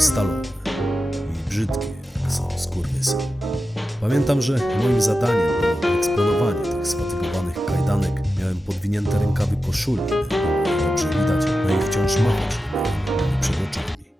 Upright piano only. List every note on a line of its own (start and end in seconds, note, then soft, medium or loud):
0.78 0.97 C#4 soft
0.78 0.98 F4 soft
0.78 0.98 G4 soft
0.78 0.98 A#4 medium
1.68 1.79 C4 soft
1.68 1.80 C#4 soft
1.68 1.80 E4 soft
1.68 1.81 G#4 medium
3.07 3.18 G#3 medium
3.07 3.18 C4 medium
3.07 3.18 D#4 medium
3.07 3.18 G4 medium
3.41 3.52 A3 medium
3.41 3.53 C4 soft
3.41 3.53 D#4 medium
3.41 3.53 A4 medium
4.10 4.54 A3 medium
4.10 4.55 C4 soft
4.10 4.55 E4 soft
4.10 4.55 F#4 medium
5.48 5.92 G3 medium
5.48 5.93 A#3 soft
5.48 5.93 D4 soft
5.48 5.93 F4 medium
6.29 6.81 G#3 medium
6.29 6.82 C4 soft
6.29 6.82 D4 soft
6.29 6.82 F4 medium
7.55 7.66 A#3 medium
7.55 7.66 D4 medium
7.55 7.67 D#4 medium
7.55 7.67 A#4 medium
7.67 8.20 A#3 medium
7.67 8.20 D4 soft
7.67 8.20 D#4 medium
7.67 8.21 G4 medium
9.06 9.26 G#3 medium
9.06 9.26 C4 soft
9.06 9.26 D#4 soft
9.06 9.27 G4 medium
9.97 10.08 G#3 medium
9.97 10.08 C4 soft
9.97 10.09 D4 soft
9.97 10.09 F4 medium
10.42 10.63 A#3 medium
10.42 10.63 C4 medium
10.42 10.63 D#4 soft
10.42 10.64 F4 medium
10.42 10.64 G4 medium
11.69 11.80 A#3 medium
11.69 11.81 B3 medium
11.69 11.81 D#4 medium
11.69 11.81 F4 medium
11.69 11.81 A#4 medium
12.73 12.84 A#3 medium
12.73 12.84 B3 medium
12.73 12.84 D#4 medium
12.73 12.84 F4 medium
12.73 12.85 G4 medium
13.06 13.18 A#3 medium
13.06 13.18 C4 medium
13.06 13.18 D4 medium
13.06 13.18 D#4 medium
13.06 13.18 A#4 medium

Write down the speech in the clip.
stalowe i brzydkie, jak sam skurwysyn. Pamiętam, że moim zadaniem było eksponowanie tych sfatygowanych kajdanek. Miałem podwinięte rękawy koszuli, by było je dobrze widać, no i wciąż machać je miałem nimi przed oczami.